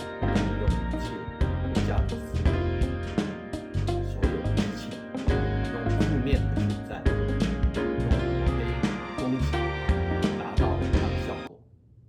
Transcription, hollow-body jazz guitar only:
0.02 muted hollow-body jazz guitar stroke soft
0.23 0.30 F4 medium
0.37 0.49 D#4 medium
0.72 muted hollow-body jazz guitar stroke soft
0.93 1.01 D#4 medium
1.07 muted hollow-body jazz guitar stroke soft
1.41 1.54 C4 medium
1.65 1.72 C4 medium
2.12 2.25 A#3 medium
2.83 2.96 C4 medium
3.54 3.66 D#4 medium
3.88 4.01 F4 medium
4.23 muted hollow-body jazz guitar stroke soft
4.44 4.52 D#4 medium
4.57 4.70 D#4 medium
4.93 muted hollow-body jazz guitar stroke soft
5.15 5.22 C4 medium
5.27 5.40 C#4 medium
5.63 muted hollow-body jazz guitar stroke soft
5.86 5.94 F4 medium
5.98 6.11 D#4 medium
6.35 muted hollow-body jazz guitar stroke soft
6.57 6.64 D#4 medium
6.71 muted hollow-body jazz guitar stroke soft
7.07 7.19 C#4 medium
7.29 7.36 C4 medium
7.77 7.90 A#3 medium
8.48 8.61 C4 medium
9.18 9.31 D#4 medium
9.54 9.66 F4 medium
9.89 muted hollow-body jazz guitar stroke soft
10.11 10.18 D#4 medium
10.25 10.37 D#4 medium
10.60 muted hollow-body jazz guitar stroke soft
10.82 10.89 C4 medium

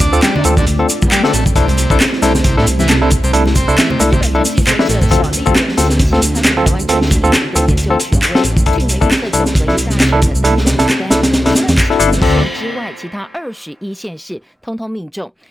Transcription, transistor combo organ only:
0.00 0.21 D4 medium
0.23 0.35 G3 medium
0.35 0.44 D3 medium
0.58 0.65 D3 loud
1.12 1.22 G3 loud
1.24 1.33 D3 medium
1.34 1.44 A3 medium
1.56 1.99 C3 medium
2.22 2.33 C3 loud
2.45 2.56 C3 medium
2.58 2.66 A2 loud
2.80 2.88 E3 loud
2.89 2.95 A3 loud
3.02 3.11 C3 medium
3.24 3.32 C3 loud
3.56 3.77 C4 medium
3.78 3.90 E3 medium
3.90 4.00 C3 medium
4.13 4.21 C3 loud
4.67 4.73 C3 loud
4.79 4.87 E3 medium
4.89 5.00 A2 medium
5.02 5.11 A2 medium
12.22 12.43 D3 medium

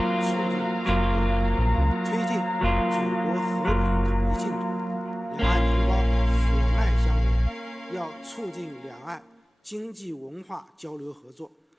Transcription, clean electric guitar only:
0.00 0.83 F#3 medium
0.00 0.84 A#3 medium
0.00 0.84 F4 medium
0.86 2.57 F#3 medium
0.86 2.58 A#3 medium
0.86 2.59 F4 medium
2.61 3.62 F#3 medium
2.61 3.63 A#3 medium
2.61 3.64 F4 medium
3.65 5.36 F#3 medium
3.65 5.37 A#3 medium
3.65 5.38 F4 medium
5.39 9.38 A#3 medium
5.39 9.40 C#4 medium
5.43 9.43 F4 medium

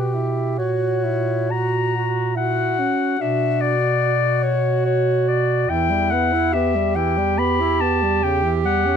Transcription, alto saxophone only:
0.00 0.16 F#4 soft
0.14 0.60 E4 soft
0.59 1.06 F#4 soft
1.04 1.52 E4 soft
1.50 1.94 F#4 soft
1.95 2.37 F#4 soft
2.36 2.80 E4 soft
2.79 3.18 C#4 soft
3.19 3.75 D4 soft
4.01 5.71 F#4 medium
5.69 6.54 E4 medium
6.53 8.96 G4 medium

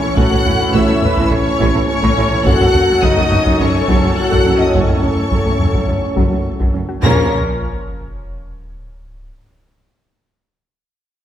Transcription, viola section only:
0.00 0.18 C#5 medium
0.17 0.45 A4 medium
0.46 0.75 B4 medium
0.75 1.03 C#5 loud
1.04 1.32 B4 loud
1.33 1.88 C#5 loud
1.89 2.45 C#5 loud
2.46 3.03 A4 loud
3.02 3.60 F#4 loud
3.60 4.73 A4 loud
4.75 6.71 A4 medium
7.03 7.35 C#4 loud
7.03 7.35 A#4 medium

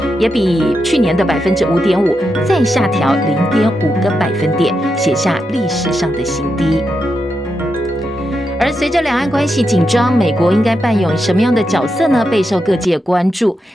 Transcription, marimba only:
0.02 0.21 F4 medium
0.31 0.50 B4 medium
0.60 0.79 F4 medium
0.75 0.94 G#4 medium
0.90 1.08 B4 medium
1.19 1.37 C#4 medium
1.48 1.67 C#5 medium
1.77 1.96 F4 medium
2.06 2.25 B4 medium
2.35 2.54 F#4 medium
2.50 2.69 G#4 medium
2.64 2.83 B4 medium
2.93 3.12 C#4 medium
3.22 3.41 C#5 medium
3.51 3.70 F#4 medium
3.81 4.00 B4 medium
4.10 4.29 F#4 medium
4.24 4.43 G#4 medium
4.39 4.58 B4 medium
4.69 4.87 C#4 medium
4.98 5.16 C#5 medium
5.27 5.45 F#4 medium
5.56 5.74 B4 medium
5.85 6.04 F4 medium
6.00 6.18 G#4 medium
6.14 6.33 B4 medium
6.43 6.62 C#4 medium
6.72 6.91 C#5 medium
7.01 7.20 F4 medium
7.30 7.49 B4 medium
7.60 7.78 F4 medium
7.74 7.93 G#4 medium
7.89 8.07 B4 medium
8.18 8.37 C#4 medium
8.47 8.66 C#5 medium
8.76 8.95 F4 medium
9.05 9.24 B4 medium
9.34 9.53 F#4 medium
9.49 9.68 G#4 medium
9.64 9.82 B4 medium
9.93 10.11 C#4 medium
10.22 10.41 C#5 medium
10.51 10.70 F#4 medium
10.80 10.99 B4 medium
11.09 11.28 F#4 medium
11.24 11.42 G#4 medium
11.38 11.57 B4 medium
11.67 11.86 C#4 medium
11.97 12.15 C#5 medium
12.26 12.44 F#4 medium
12.55 12.73 B4 medium

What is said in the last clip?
也比去年的百分之五点五再下调零点五个百分点，写下历史上的新低。而随着两岸关系紧张，美国应该扮演什么样的角色呢？备受各界关注。